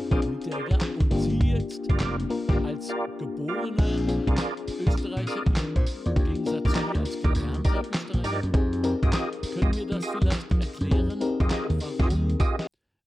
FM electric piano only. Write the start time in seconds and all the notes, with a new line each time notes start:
Already playing: C4 D4 F4 G#4
0.11 C4 D4 F4 G#4
1.11 A#3 D4 F4 G4
2.29 A#3 D4 F4 A#4
2.48 A#3 D4 F4 G4
3.78 C4 D4 F4 G#4
4.07 C4 D4 F4 G#4
5.57 D4 A#4
5.76 C5
6.06 F4 D5
6.16 A#3 D4 F4 G4
6.46 A#3 D4 F4 A#4
8.53 C4 D#4 G4 G#4
8.83 C4 D#4 G4 A#4
10.91 C4 D#4 G4 G#4
11.21 C4 D#4 G4 A#4
12.40 G#4 F5
12.59 G4 D#5